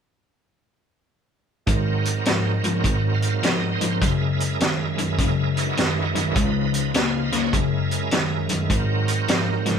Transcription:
1.66 G#2 D#3 F#3 C4 A#4, kick, closed hi-hat
2.05 closed hi-hat
2.25 G#2 F3, snare, closed hi-hat
2.64 G#2 F3, closed hi-hat
2.84 G#2 D#3, kick, closed hi-hat
3.14 F5
3.22 closed hi-hat
3.43 G#2 F3 D#5, snare, closed hi-hat
3.72 C5
3.81 G#2 F3, closed hi-hat
4.01 F#2 C#3 G#3 E4 A#4, kick, closed hi-hat
4.40 closed hi-hat
4.60 F#2 D#3, snare, closed hi-hat
4.98 F#2 D#3, closed hi-hat
5.18 F#2 C#3, kick, closed hi-hat
5.56 C#3 E3 D#4 F#4, closed hi-hat
5.77 F#2 D#3, snare, closed hi-hat
6.15 F#2 D#3, closed hi-hat
6.30 C#2 C#3
6.35 C#3 F3 G#3 D#4, kick, closed hi-hat
6.41 B4
6.74 closed hi-hat
6.94 C#3 A#3 G#5, snare, closed hi-hat
7.08 F5
7.23 D#5
7.32 C#3 A#3, snare, closed hi-hat
7.38 C#5
7.52 F#2 C#3 G#3 E4 A#4, kick, closed hi-hat
7.91 closed hi-hat
8.11 F#2 D#3, snare, closed hi-hat
8.49 F#2 D#3, closed hi-hat
8.65 G#2 D#3
8.70 G#2 D#3 F#3 C4, kick, closed hi-hat
8.76 A#4
9.08 closed hi-hat
9.28 G#2 F3, snare, closed hi-hat
9.66 G#2 F3, snare, closed hi-hat

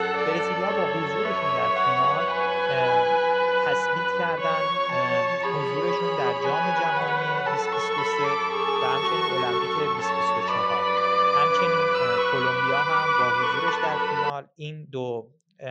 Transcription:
Already playing: F#2 A4 F#5
0.16 D5
0.70 C#5
1.24 B4 C#5 E5
1.77 F#5
2.29 B4 G#5
2.83 B4
4.40 F2 C#5 C#6
4.92 A5
5.44 G#4 B5
6.45 B4 G#5
6.97 F#5
7.46 F#2 A4 A5
7.73 C#6
7.98 B5
8.24 D6
8.49 G#4 C#6
9.02 F#4
9.52 A4
10.01 C#5 A5
10.48 B4 D5 B5
10.97 D6
11.47 B4
11.95 E6
12.18 C#6
12.43 D6
13.42 F#2 A4 C#6
13.68 A5
13.94 B5

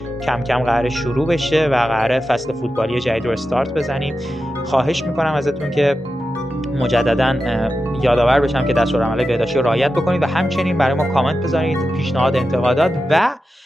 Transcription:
Already playing: A#1 G#3 A#3
0.05 G#4 C5
0.20 A#3 C5 F5
0.35 C3 F5
0.50 G#4 A#4
0.65 C#3 C4
0.80 C3 G#5
0.95 G#4 A#4 F6
1.10 G#3 C#4
1.26 C5
1.40 F4 C#5 F5
1.55 A#3 C#4
1.71 G#3 G#4
1.85 G#4 C5
2.00 A#3 C5 F5
2.15 C3 F5
2.30 G#4 A#4
2.45 C#3 C4
2.60 C3 G#5
2.75 D#2 F#4 C5 D#6
2.90 F#3 C#4
3.06 C#5
3.20 D#4 D#5
3.35 A#3 C#4
3.50 F#3 A#4
3.65 F#4 C#5
3.80 A#3 C5 D#5
3.95 C3 F#5
4.10 A#4
4.25 C#3 C4
4.40 C3 A#5
4.55 F#4 C5 D#6
4.70 F#3 C#4
4.85 C#5
5.00 D#4 D#5
5.15 A#3 C#4
5.29 F#3 A#4
5.44 F#4 C#5
5.60 A#3 C5 D#5
5.74 C3 F#5
5.90 A#4
6.05 C#3 C4
6.20 C3 A#5
6.35 B1 F#4 B4 D6
6.50 F#3 D4
6.65 B3 C#5
6.80 E4 D5 E5
6.95 A3 D4 D6
7.10 F#3 A4
7.26 F#4 C#5
7.40 A3 B4 E5
7.55 C#3 E5
7.70 A4
7.85 D3 C#4
7.99 C#3 F#5
8.14 F#4 B4 D6
8.30 F#3 D4
8.45 B3 C#5
8.59 E4 D5 E5
8.75 A3 D4 D6
8.90 F#3 A4
9.05 F#4 C#5
9.20 A3 B4 E5
9.35 C#3 E5
9.50 A4
9.65 D3 C#4
9.80 C#3 F#5
9.95 F#2 F#4 A#4 C#6
10.10 F#3 C#4
10.24 A#3 C5
10.40 F4 C#5 F5
10.55 G#3 C#4 C#6
10.69 F#3 G#4
10.85 F#4 C5
11.00 G#3 A#4 F5
11.14 C3 F5
11.29 G#4
11.44 C#3 C4
11.60 C3 F#5
11.74 F#4 A#4 C#6
11.89 F#3 C#4
12.04 A#3 C5
12.19 F4 C#5 F5
12.34 G#3 C#4 C#6
12.50 F#3 G#4
12.64 F#4 C5
12.80 G#3 A#4 F5
12.95 C3 F5
13.10 G#4

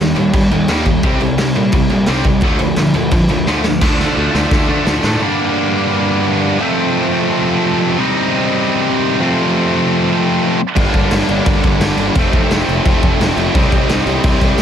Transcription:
0.00 D#2 D#3 G3
0.16 D#2 D#3 G3, crash
0.33 G2 D#3 G3, kick, crash
0.51 D#2 D#3 G3, crash
0.68 D#2 D#3 G3 A#3, snare, crash
0.85 D#3 G3, kick, crash
1.03 C2 C3 G3 C4, kick, crash
1.20 C2 C3 G3, crash
1.38 C2 C3 G3, snare, crash
1.55 A#2 C3 G3, crash
1.72 C2 C3 G3, kick, crash
1.90 A#2 C3 G3, crash
2.06 C2 C3 G3 C4, snare, crash
2.24 C2 C3 G3, kick, crash
2.41 D2 D3 F3 A3, kick, crash
2.59 D2 D3 F3, crash
2.76 D2 D3 F3, snare, crash
2.94 D2 D3 F3, crash
3.11 F2 D3 F3, kick, crash
3.29 D2 D3 F3, crash
3.46 D2 D3 F3 A3, snare
3.64 D3 F3, snare
3.81 D2 D3 F3 A3 D4, kick, snare, crash
3.98 D3 F3 A3 D4, snare
4.16 D2 D3 F3 A3 D4
4.34 D2 D3 F3 A3 D4, snare
4.51 D2 D3 F3 A3 D4, kick, snare
4.69 D3 F3 A3 D4
4.86 D2 D3 F3 A3 D4, snare
5.04 A2 D3 F3 A3 D4, snare
5.21 G2 D3 G3 A#3 D4
6.59 F2 C3 F3 A3 C4
7.98 C3 G3 C4 D#4
9.20 F2 C3 F3 A3 C4
10.76 G1 G2 D3 G3 A#3 D4, kick, crash
10.94 G1, kick, crash
11.10 G1, snare, crash
11.29 G1, crash
11.46 G1, kick, crash
11.64 G1, kick, crash
11.79 G1, snare, crash
11.98 G1, crash
12.15 F1 F2 C3 F3 A3 C4, kick, crash
12.33 F1, kick, crash
12.50 F1, snare, crash
12.68 F1, crash
12.85 F1, kick, crash
13.03 F1, kick, crash
13.20 F1, snare, crash
13.37 F1, crash
13.55 C2 C3 G3 C4 D#4, kick, crash
13.72 C2, kick, crash
13.89 C2, snare, crash
14.06 C2, crash
14.24 C2, kick, crash
14.41 C2, kick, crash
14.58 F1, snare, crash

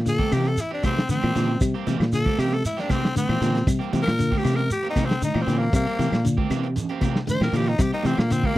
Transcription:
Already playing: A#2
0.06 D3 A4, closed hi-hat, shekere
0.18 A#3 C4 G4, kick, high conga
0.32 C3 E3 A#3 C4 G4, closed hi-hat, low conga, claves, shekere
0.45 A4, closed hi-hat
0.57 E4, closed hi-hat, shekere
0.71 C4 D4 G4, muted clean electric guitar stroke
0.83 C3 E3 A#3 C4 G4, muted clean electric guitar stroke, kick, snare, closed hi-hat, high conga, claves, shekere
0.97 snare, closed hi-hat
1.09 D3 C4, muted fingered electric bass stroke, closed hi-hat, high conga, low conga, shekere
1.22 A#2 E3 A#3 C4 G4, high conga, claves
1.34 A#2 D3 E3 A#3 C4 G4, closed hi-hat, low conga, shekere
1.61 C3 G3, kick, closed hi-hat, claves, shekere
1.74 A#3 C4 G4, closed hi-hat
1.86 C3 E3 A#3 C4 G4, snare, closed hi-hat, high conga, shekere
2.00 A#2, snare, closed hi-hat, claves
2.12 D3 A4, closed hi-hat, shekere
2.25 A#3 C4 G4, kick, high conga
2.38 C3 A#3 C4 G4, closed hi-hat, low conga, claves, shekere
2.51 A4, closed hi-hat, high conga
2.65 E4, closed hi-hat, shekere
2.77 A#3 C4 D4 G4, snare, closed hi-hat
2.89 C3 E3 A#3 C4 G4, kick, snare, closed hi-hat, high conga, claves, shekere
3.05 snare
3.16 D3 C4, muted fingered electric bass stroke, closed hi-hat, high conga, shekere
3.28 A#2 E3 A#3 C4 G4, closed hi-hat, high conga, claves
3.41 A#2 D3 E3 A#3 C4 G4, closed hi-hat, low conga, shekere
3.55 snare, closed hi-hat
3.67 C3 G3, kick, closed hi-hat, claves, shekere
3.79 A#3 C4 G4, closed hi-hat
3.92 C3 E3 A#3 C4 G4, closed hi-hat, high conga, shekere
4.03 A#4, closed hi-hat, claves
4.08 A#2, snare
4.19 D3, closed hi-hat, shekere
4.31 A#3 C4 G4, kick, high conga
4.38 G4
4.43 C3 E3 A#3 C4 G4, closed hi-hat, low conga, claves, shekere
4.55 A#4, closed hi-hat
4.71 G4, closed hi-hat, shekere
4.83 A#3 C4 G4
4.90 D#4
4.95 C3 E3 A#3 C4 G4, kick, snare, closed hi-hat, high conga, claves, shekere
5.06 C4
5.10 snare, closed hi-hat
5.22 D3 D#4, muted fingered electric bass stroke, closed hi-hat, high conga, shekere
5.34 A#2 E3 A#3 C4 G4, claves
5.42 C4
5.47 A#2 D3 E3 C4 G4, muted clean electric guitar stroke, closed hi-hat, low conga, shekere
5.58 A#3
5.73 C3 G3 A#3, kick, snare, closed hi-hat, claves, shekere
5.86 A#3 C4 G4, closed hi-hat
5.98 C3 E3 A#3 G4, closed hi-hat, high conga, shekere
6.12 A#2, snare, closed hi-hat, claves
6.25 D3, closed hi-hat, shekere
6.37 A#3 C4 G4, kick, high conga
6.50 C3 E3 A#3 C4 G4, snare, closed hi-hat, low conga, claves, shekere
6.63 closed hi-hat
6.76 closed hi-hat, low conga, shekere
6.89 A#3 C4 G4, closed hi-hat
7.01 C3 E3 A#3 C4 G4, kick, closed hi-hat, high conga, claves, shekere
7.16 snare
7.27 D3 C5, muted fingered electric bass stroke, closed hi-hat, high conga, low conga, shekere
7.40 A#2 E3 A#3 C4 G4 A#4, snare, closed hi-hat, high conga, claves
7.52 A#2 D3 E3 A#3 C4 G4, closed hi-hat, low conga, shekere
7.67 D#4, closed hi-hat
7.79 C3 G3 G4, kick, snare, closed hi-hat, claves, shekere
7.92 A#3 C4 D#4 G4, closed hi-hat
8.03 C3 E3 A#3 C4 G4, closed hi-hat, high conga, shekere
8.18 A#2 A#3, snare, closed hi-hat, claves
8.30 D3 C4, closed hi-hat, shekere
8.43 A#3 C4 G4, kick, high conga

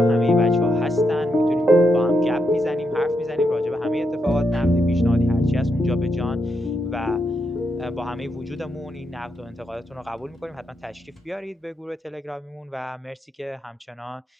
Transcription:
Already playing: A#2 A4 C5 F5
0.28 F3
0.62 D#4
0.98 A4
1.33 D#4
1.68 F3 A4 C5
2.09 D#4
2.48 A4
2.92 A#4
3.38 A4
3.84 D#4
4.23 A#1 D5
4.63 F2
5.00 A#2
5.39 D3
5.80 F3
6.20 A#3
6.63 D4
7.07 F4
7.56 A#4

